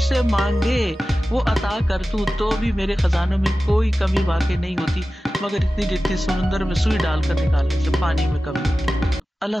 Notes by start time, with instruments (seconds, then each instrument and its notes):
Already playing: sub bass C#2, synth pluck C#5, synth texture D#5
0.15 closed hi-hat
0.29 closed hi-hat
0.38 synth pluck A#4, cross-stick
0.62 cross-stick, closed hi-hat
0.76 kick
1.00 cross-stick
1.09 sub bass A#1, kick, cross-stick, closed hi-hat
1.23 closed hi-hat
1.47 kick, cross-stick
1.56 cross-stick, closed hi-hat
1.70 closed hi-hat
1.80 sub bass D#1, kick
2.04 closed hi-hat
2.18 closed hi-hat
2.27 cross-stick
2.51 cross-stick, closed hi-hat
2.65 kick
2.99 sub bass C#2, kick, closed hi-hat
3.13 cross-stick, closed hi-hat
3.46 cross-stick, closed hi-hat
3.60 closed hi-hat
3.69 kick
3.93 closed hi-hat
4.07 closed hi-hat
4.17 cross-stick
4.41 cross-stick, closed hi-hat
4.55 kick
4.78 cross-stick
4.88 kick, cross-stick, closed hi-hat
5.02 closed hi-hat
5.25 cross-stick
5.35 cross-stick, closed hi-hat
5.49 closed hi-hat
5.58 sub bass D#1, analog synth pad D#3, kick
5.66 analog synth pad D#4
5.71 analog synth pad C#4
5.82 closed hi-hat
5.96 closed hi-hat
6.05 cross-stick
6.22 analog synth pad C#5
6.29 synth pluck F#5, cross-stick, closed hi-hat
6.35 analog synth pad F#4
6.43 synth pluck F#5, kick
6.76 sub bass C#2, kick, closed hi-hat
6.91 cross-stick, closed hi-hat
7.00 cross-stick
7.23 closed hi-hat
7.37 synth pluck C#5, closed hi-hat
7.47 kick
7.70 closed hi-hat
7.85 closed hi-hat
7.94 cross-stick
8.18 synth pluck F#5, closed hi-hat
8.32 kick
8.56 cross-stick
8.65 sub bass A#1, kick, cross-stick, closed hi-hat
8.79 closed hi-hat
8.88 cross-stick
9.02 kick, cross-stick
9.12 closed hi-hat